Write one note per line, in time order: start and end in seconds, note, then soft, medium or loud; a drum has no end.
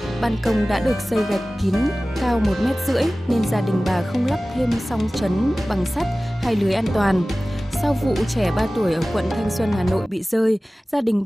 0.00 0.84 A#1 medium
0.00 0.33 A#2 soft
0.00 0.28 D3 medium
0.00 0.32 F3 medium
0.00 0.29 G3 soft
0.00 0.33 G#3 soft
0.00 0.32 C4 medium
0.00 0.28 C4 soft
0.00 0.32 D4 medium
0.00 0.29 F4 medium
0.00 0.32 G#4 medium
0.04 0.33 D4 medium
0.04 0.34 G4 medium
0.45 0.75 A#2 medium
0.45 0.75 G#3 medium
0.45 0.85 G#3 medium
0.45 0.85 D4 medium
0.45 0.76 D4 medium
0.45 0.85 F4 medium
0.45 0.76 G4 medium
0.45 0.85 C5 medium
0.45 snare medium
0.45 closed hi-hat medium
0.74 0.87 F3 medium
0.74 0.87 B3 medium
0.74 0.87 D4 medium
0.74 0.87 F4 medium
0.74 open hi-hat soft
0.87 1.55 G1 medium
0.87 1.18 G2 soft
0.87 1.18 F3 soft
0.87 1.01 B3 medium
0.87 1.19 B3 medium
0.87 1.19 D#4 medium
0.87 1.01 F4 medium
0.87 1.01 G4 medium
0.87 1.01 D5 loud
0.87 open hi-hat soft
1.15 1.56 B3 medium
1.15 1.56 F4 medium
1.15 1.56 G4 medium
1.15 1.56 D#5 medium
1.15 snare soft
1.31 1.61 G2 medium
1.31 1.61 F3 medium
1.31 1.61 B3 medium
1.31 1.61 D#4 medium
1.31 snare medium
1.31 closed hi-hat medium
1.59 1.72 G2 medium
1.59 open hi-hat soft
1.73 2.54 C2 medium
1.73 2.03 C3 soft
1.73 1.99 F3 medium
1.73 2.04 G3 soft
1.73 2.00 A#3 medium
1.73 1.99 A#3 soft
1.73 2.04 A#3 soft
1.73 2.00 D#4 medium
1.73 1.99 D#4 soft
1.73 2.04 D#4 soft
1.73 2.00 G4 medium
1.73 1.99 G4 medium
1.73 2.00 D5 loud
1.73 open hi-hat soft
2.02 2.44 G3 medium
2.02 2.45 C4 medium
2.02 2.44 D#4 medium
2.02 2.45 A#4 medium
2.16 2.46 C3 medium
2.16 2.46 G3 medium
2.16 2.46 A#3 medium
2.16 2.47 D#4 medium
2.16 snare medium
2.16 closed hi-hat medium
2.45 2.98 A3 medium
2.45 2.98 D#4 medium
2.45 2.98 G4 medium
2.45 2.98 C5 medium
2.45 kick medium
2.45 crash medium
2.58 3.40 F2 medium
2.58 2.88 F3 soft
2.58 2.89 A3 medium
2.58 2.89 D#4 soft
2.58 2.89 G4 medium
2.87 snare soft
3.01 3.31 F3 medium
3.01 3.31 A3 medium
3.01 3.31 D#4 medium
3.01 3.32 G4 medium
3.01 snare medium
3.01 closed hi-hat medium
3.29 3.70 D3 medium
3.29 3.71 G3 medium
3.29 3.71 C4 medium
3.29 3.84 G4 medium
3.29 open hi-hat soft
3.43 3.73 A#2 medium
3.43 3.85 A#2 medium
3.43 4.64 D3 medium
3.43 3.74 G#3 medium
3.43 4.64 C4 medium
3.43 3.74 D4 medium
3.43 4.64 G4 loud
3.43 3.75 G4 medium
3.43 ride medium
3.72 3.96 D3 medium
3.72 3.97 G3 soft
3.72 3.97 G#3 soft
3.72 3.97 C4 medium
3.86 4.28 G2 medium
3.86 4.16 A#2 medium
3.86 4.17 G#3 medium
3.86 4.17 D4 medium
3.86 4.17 G4 medium
3.86 4.27 D5 medium
3.86 snare medium
3.86 hi-hat pedal medium
3.86 ride medium
4.14 ride soft
4.28 4.43 F2 medium
4.28 4.59 A#2 soft
4.28 4.59 G#3 soft
4.28 4.60 D4 medium
4.28 4.60 G4 medium
4.28 4.70 F5 medium
4.28 ride medium
4.43 4.57 D2 medium
4.57 4.71 A#1 medium
4.71 5.13 D#2 medium
4.71 5.02 A#2 medium
4.71 5.02 G#3 medium
4.71 5.03 D4 medium
4.71 5.03 G4 medium
4.71 snare medium
4.71 hi-hat pedal medium
4.71 ride medium
5.00 ride soft
5.13 5.56 D2 medium
5.13 5.45 A#2 medium
5.13 5.47 D3 soft
5.13 5.80 D3 medium
5.13 5.47 G3 soft
5.13 5.47 G#3 soft
5.13 5.45 G#3 soft
5.13 5.47 C4 medium
5.13 5.81 C4 medium
5.13 5.45 D4 medium
5.13 5.80 G4 loud
5.13 5.46 G4 medium
5.13 ride medium
5.54 5.99 C2 medium
5.54 5.88 A#2 medium
5.54 5.88 G#3 medium
5.54 5.58 C#5 soft
5.54 snare medium
5.54 hi-hat pedal medium
5.54 ride medium
5.58 5.88 D4 medium
5.58 5.88 G4 medium
5.58 5.98 D5 medium
5.86 ride medium
6.00 6.42 A#1 medium
6.00 6.31 A#2 soft
6.00 6.31 G#3 soft
6.00 6.31 D4 soft
6.00 6.32 G4 medium
6.00 6.41 F5 medium
6.00 ride medium
6.42 6.84 G#1 medium
6.42 6.73 A#2 medium
6.42 6.74 G#3 medium
6.42 6.74 D4 medium
6.42 6.74 G4 medium
6.42 snare medium
6.42 hi-hat pedal soft
6.42 ride medium
6.72 ride soft
6.86 7.13 F1 medium
6.86 7.16 A#2 medium
6.86 7.54 D3 soft
6.86 7.06 D3 medium
6.86 7.55 G3 soft
6.86 7.06 G#3 medium
6.86 7.17 G#3 medium
6.86 7.55 G#3 soft
6.86 7.06 C4 medium
6.86 7.55 C4 medium
6.86 7.17 D4 medium
6.86 7.06 G4 loud
6.86 7.18 G4 medium
6.86 ride medium
7.15 muted upright bass stroke soft
7.29 7.71 G1 medium
7.29 7.60 A#2 medium
7.29 7.60 G#3 medium
7.29 7.60 D4 medium
7.29 7.61 G4 medium
7.29 7.71 D5 soft
7.29 snare medium
7.29 hi-hat pedal medium
7.29 ride medium
7.59 ride soft
7.72 8.14 G#1 medium
7.72 8.02 A#2 soft
7.72 8.03 G#3 soft
7.72 8.03 D4 medium
7.72 8.03 G4 medium
7.72 8.14 F5 medium
7.72 ride medium
8.01 8.14 D3 soft
8.01 8.14 G3 soft
8.01 8.14 G#3 soft
8.01 8.14 C4 soft
8.15 8.57 A#1 medium
8.15 8.45 A#2 medium
8.15 8.46 G#3 medium
8.15 8.46 D4 medium
8.15 8.46 G4 medium
8.15 snare medium
8.15 hi-hat pedal medium
8.15 ride medium
8.43 8.98 D3 loud
8.43 8.98 G#3 medium
8.43 8.98 C4 medium
8.43 8.98 G4 loud
8.43 ride soft
8.58 8.85 D2 medium
8.58 8.88 A#2 medium
8.58 8.89 G#3 medium
8.58 8.89 D4 medium
8.58 8.89 G4 medium
8.58 ride medium
8.87 muted upright bass stroke soft
9.00 9.43 D#2 medium
9.00 9.31 A#2 medium
9.00 9.31 G#3 medium
9.00 9.31 D4 medium
9.00 9.32 G4 medium
9.00 9.30 F5 medium
9.00 snare medium
9.00 hi-hat pedal medium
9.00 ride medium
9.05 9.31 F4 medium
9.05 9.31 C5 medium
9.05 9.30 D5 medium
9.30 9.54 D3 medium
9.30 9.54 F3 soft
9.30 9.55 G#3 soft
9.30 9.55 C4 medium
9.30 9.84 G#4 medium
9.30 9.84 D5 medium
9.30 9.84 F5 medium
9.30 9.84 G#5 loud
9.30 ride medium
9.44 9.86 F2 medium
9.44 9.74 A#2 soft
9.44 9.74 G#3 medium
9.44 9.75 D4 medium
9.44 9.75 G4 medium
9.44 mid tom medium
9.72 mid tom medium
9.86 10.06 G2 medium
9.86 10.06 A#2 medium
9.86 10.06 G#3 medium
9.86 10.06 D4 medium
9.86 10.06 F4 medium
9.86 10.06 G4 medium
9.86 10.06 C5 medium
9.86 10.06 D5 medium
9.86 10.06 F5 medium
9.86 hi-hat pedal medium
9.86 mid tom medium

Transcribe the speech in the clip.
ban công đã được xây gạch kín cao 1 mét rưỡi nên gia đình bà không lắp thêm song chấn bằng sắt hay lưới an toàn. Sau vụ trẻ 3 tuổi ở quận Thanh Xuân, Hà Nội bị rơi, gia đình